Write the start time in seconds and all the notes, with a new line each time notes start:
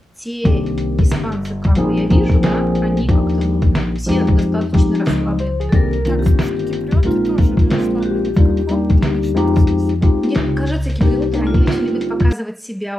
0.44 C2 D#3 A#3 C4 D4 G4, kick, closed hi-hat
0.66 closed hi-hat
0.78 closed hi-hat
0.98 kick, closed hi-hat
1.11 G1, snare, closed hi-hat
1.32 closed hi-hat
1.45 closed hi-hat
1.64 kick, closed hi-hat
1.75 A#1 F3 A#3 C4 D#4 G#4, closed hi-hat
1.97 closed hi-hat
2.10 F3 A#3 C4 D#4 G#4, kick, closed hi-hat
2.30 kick, closed hi-hat
2.42 A#1 F3 A#3 C4 D4 G#4, snare, closed hi-hat
2.75 closed hi-hat
2.97 closed hi-hat
3.08 D#2 F3 A#3 D4 D#4 G4, kick, closed hi-hat
3.30 closed hi-hat
3.41 closed hi-hat
3.62 kick, closed hi-hat
3.75 A#1, snare, closed hi-hat
3.96 closed hi-hat
4.06 F2 F3 G#3 C4 D#4 G4, closed hi-hat
4.27 kick, closed hi-hat
4.39 closed hi-hat
4.61 closed hi-hat
4.72 F3 G#3 C4 D#4 G4, kick, closed hi-hat
4.95 closed hi-hat
5.06 C#2 D#5, snare, closed hi-hat
5.39 C5, closed hi-hat
5.60 G#4, closed hi-hat
5.69 C2 D#3 A#3 A4, kick, closed hi-hat
5.74 C4 D4 G4 A#4
5.93 closed hi-hat
6.05 D#3 A#3 C4 D4 F4, closed hi-hat
6.19 G4
6.26 kick, closed hi-hat
6.39 G1, snare, closed hi-hat
6.59 closed hi-hat
6.73 closed hi-hat
6.91 kick, closed hi-hat
7.03 A#1 G#3 A#3 C4 D#4 F4, closed hi-hat
7.07 F4
7.25 closed hi-hat
7.36 G#3 A#3 C4 D#4 F4, kick, closed hi-hat
7.57 kick, closed hi-hat
7.70 A#1 G#3 A#3 C4 C#4 F4, snare, closed hi-hat
7.79 D4
8.00 F#4, closed hi-hat
8.06 G4
8.25 closed hi-hat
8.36 D#2 G3 A#3 D4 D#4 F4, kick, closed hi-hat
8.57 closed hi-hat
8.69 G3 A#3 D4 D#4 G4, closed hi-hat
8.90 kick, closed hi-hat
9.02 D2, snare, closed hi-hat
9.23 closed hi-hat
9.35 F2 G#3 C4 D#4 F4 G4, closed hi-hat
9.56 kick, closed hi-hat
9.67 closed hi-hat
9.89 closed hi-hat
10.01 G#3 C4 D#4 F4 G4, kick, closed hi-hat
10.23 closed hi-hat
10.35 C#2, snare, closed hi-hat
10.67 closed hi-hat
10.90 closed hi-hat
11.00 C2 A#3 C4 D4 D#4 G4, kick, closed hi-hat
11.22 closed hi-hat
11.33 A#3 C4 D4 D#4 G4, closed hi-hat
11.47 F4
11.54 kick, closed hi-hat
11.67 G1, snare, closed hi-hat
11.88 closed hi-hat
12.01 closed hi-hat
12.20 kick, closed hi-hat